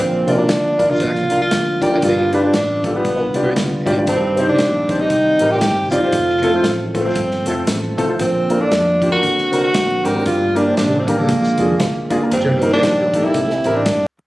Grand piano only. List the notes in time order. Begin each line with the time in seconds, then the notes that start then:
Already playing: A#2
0.27 D4 F4 A#4 D5
0.37 D4 F4 A#4 D5
0.78 D4 F4 A#4 D5
0.89 D4 F4 A#4 F5
1.30 D4 F4 A#4 F5
1.81 D4 F4 A#4 D5
1.92 D4 F4 A#4 D5
2.03 G2
2.33 D4 F4 G4 B4
2.43 D4 F4 G4 D5
2.84 D4 F4 G4 A4
2.94 D4 F4 G4 B4
3.35 D4 F4 G4 D5
3.86 D4 F4 G4 D5
3.97 D4 F4 G4 D5
4.09 G2
4.38 C4 D#4 G4 C5
4.48 C4 D#4 G4 C5
4.89 C4 D#4 G4 C5
4.99 C4 D#4 G4 C5
5.40 C4 D#4 G4 A#4
5.91 C4 D#4 G4 D5
6.03 C4 D#4 G4 C5
6.43 A3 C4 F4 A4
6.53 A3 C4 F4 C5
6.94 A3 C4 F4 A4
7.05 A3 C4 F4 C5
7.46 A3 C4 F4 A4
7.97 A3 C4 F4 A4
8.08 A3 C4 F4 C5
8.20 A#2
8.49 A#3 D4 F4 A#4
8.59 A#3 D4 F4 A4
9.01 A#3 D4 F4 G4
9.11 A#3 D4 F4 A#4
9.23 D3
9.52 C4 D4 F#4 A#4
10.04 C4 D4 F#4 A#4
10.15 C4 D4 F#4 A#4
10.26 G2
10.55 A#3 D4 G4 A#4
10.66 A#3 D4 G4 C5
11.07 A#3 D4 G4 A#4
11.18 A#3 D4 G4 A4
11.29 A#2
11.58 A#3 D4 F4 G#4
12.10 A#3 D4 F4 G#4
12.21 A#3 D4 F4 A#4
12.33 G2
12.61 A#3 D#4 G4 A#4
12.73 A#3 D#4 G4 C5
13.14 A#3 D#4 G4 A4
13.24 A#3 D#4 G4 A4
13.35 C3
13.65 C4 E4 G4 A#4